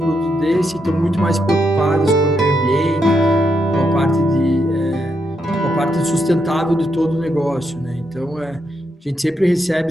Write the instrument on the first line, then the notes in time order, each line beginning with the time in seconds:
steel-string acoustic guitar
Already playing: E2 B3 E4
0.55 E2
0.85 F#2
1.17 G2
1.49 G4
1.77 D3
2.07 A4
2.39 B4
2.72 D4
3.02 G2 E3 G3 E4
3.06 B3
3.73 E3
4.93 G4
5.38 E2
5.44 E3
5.48 G3
5.53 B3